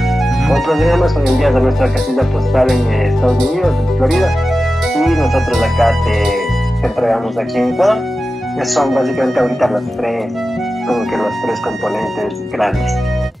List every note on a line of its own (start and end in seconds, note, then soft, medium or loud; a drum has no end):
0.00 0.57 A#1 loud
0.00 0.30 A#3 medium
0.00 0.32 C#4 medium
0.00 0.32 F#4 medium
0.00 0.33 A#4 medium
0.00 0.21 F#5 medium
0.21 0.57 G#5 loud
0.32 0.55 A#3 medium
0.32 0.56 C#4 medium
0.32 0.56 F#4 medium
0.32 0.54 A#4 medium
0.55 0.79 C#4 soft
0.55 0.79 F#4 soft
0.55 0.79 A#4 medium
0.55 0.99 A#5 medium
0.79 1.26 G#1 medium
0.79 1.03 A#3 medium
0.79 1.03 C#4 medium
0.79 1.03 F#4 medium
0.79 1.02 A#4 medium
1.03 1.28 C#4 soft
1.03 1.27 F#4 soft
1.03 1.27 A#4 soft
1.26 2.00 G1 loud
1.26 1.74 G3 medium
1.26 1.73 A3 medium
1.26 1.74 D4 medium
1.26 1.75 G4 loud
1.26 1.76 B4 loud
1.26 tambourine loud
1.74 1.98 A3 medium
1.74 1.98 D4 medium
1.74 1.98 G4 medium
1.74 1.96 B4 medium
1.86 tambourine soft
1.97 2.21 D4 soft
1.97 2.22 G4 medium
1.97 2.21 B4 medium
1.97 tambourine loud
2.21 2.58 G1 medium
2.21 2.45 A3 medium
2.21 2.46 D4 medium
2.21 2.45 G4 medium
2.21 2.44 B4 medium
2.45 2.69 D4 soft
2.45 2.69 G4 soft
2.45 2.69 B4 medium
2.68 3.42 G1 loud
2.68 3.16 G3 loud
2.68 3.15 A3 medium
2.68 3.16 D4 medium
2.68 3.16 G4 loud
2.68 3.18 B4 loud
2.68 tambourine medium
3.16 3.40 A3 medium
3.16 3.40 D4 medium
3.16 3.40 G4 medium
3.16 3.39 B4 medium
3.28 tambourine soft
3.40 3.63 D4 soft
3.40 3.64 G4 medium
3.40 3.64 B4 medium
3.40 tambourine medium
3.63 4.11 G1 medium
3.63 3.87 A3 medium
3.63 3.88 D4 medium
3.63 3.88 G4 medium
3.63 3.86 B4 medium
3.88 4.12 D4 soft
3.88 4.12 G4 soft
3.88 4.11 B4 medium
4.11 4.84 E1 loud
4.11 4.59 E3 medium
4.11 4.58 G#3 medium
4.11 4.59 B3 medium
4.11 4.60 G#4 medium
4.11 4.61 B4 medium
4.11 4.34 G#5 medium
4.11 tambourine loud
4.36 4.43 E5 medium
4.42 4.49 F#5 medium
4.50 4.84 E5 loud
4.59 4.83 G#3 medium
4.59 4.83 B3 medium
4.59 4.83 G#4 medium
4.59 4.81 B4 medium
4.82 5.05 B3 soft
4.82 5.06 G#4 soft
4.82 5.06 B4 soft
4.82 5.07 F#5 medium
4.82 tambourine loud
5.05 5.43 E1 medium
5.05 5.53 G#3 medium
5.05 5.54 B3 medium
5.05 5.54 G#4 medium
5.05 5.55 B4 medium
5.05 5.27 G#5 medium
5.29 5.51 G#5 medium
5.53 6.28 E1 loud
5.53 6.01 E3 medium
5.53 6.00 G#3 medium
5.53 6.01 B3 medium
5.53 6.01 G#4 medium
5.53 6.02 B4 medium
5.53 6.00 B5 loud
5.53 tambourine loud
6.01 6.25 G#3 medium
6.01 6.26 B3 medium
6.01 6.26 G#4 medium
6.01 6.24 B4 medium
6.01 6.69 B5 medium
6.13 tambourine soft
6.25 6.49 B3 soft
6.25 6.50 G#4 soft
6.25 6.49 B4 medium
6.25 tambourine loud
6.37 tambourine soft
6.49 6.86 A#1 medium
6.49 6.97 G#3 medium
6.49 6.98 B3 medium
6.49 6.98 G#4 medium
6.49 6.98 B4 medium
6.85 tambourine soft
6.97 8.41 B2 soft
7.22 8.17 D#4 soft
7.46 8.90 F#4 soft
7.46 7.70 D#5 medium
7.70 9.13 F#3 soft
7.70 8.19 F#5 medium
8.17 8.38 D#4 soft
8.17 8.42 G#5 medium
8.41 9.38 B2 soft
8.41 8.66 F#5 medium
8.66 9.83 D#4 soft
8.66 8.88 D#5 medium
8.89 9.88 F#4 soft
8.89 9.57 D#5 medium
9.13 9.86 F#3 soft
9.39 9.62 C#3 soft
9.62 9.86 B2 medium
9.86 11.27 A#2 medium
9.86 10.56 F#3 soft
9.86 11.28 A#3 soft
9.86 10.10 C#4 soft
9.86 10.34 A#4 soft
10.11 11.05 C#4 soft
10.34 11.27 A#4 soft
10.34 10.56 E5 medium
10.56 12.01 F#3 soft
10.56 10.83 F#5 medium
10.82 11.06 G#5 medium
11.06 11.53 C#4 soft
11.06 12.22 A#5 medium
11.30 12.71 A#2 soft
11.55 12.50 C#4 soft
11.79 12.72 A#4 soft
12.01 12.71 F#3 soft
12.51 12.74 C#4 soft
12.73 13.31 B1 medium
12.73 13.22 B2 medium
12.73 13.22 D#3 medium
12.73 13.21 F#3 medium
12.73 13.21 B3 medium
12.73 13.22 D#4 medium
12.73 13.22 B4 medium
12.73 12.99 F#5 medium
12.96 13.31 D#5 medium
13.21 13.31 F#3 soft
13.21 13.31 B3 soft
13.21 13.31 D#4 soft
13.21 13.31 B4 medium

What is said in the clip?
Ujú. Compras en Amazon, envías a nuestra casilla postal en eh, Estados Unidos, en Florida, y nosotros acá te, te entregamos aquí en Ecuador. Ya son básicamente ahorita los tres, como que los tres componentes grandes.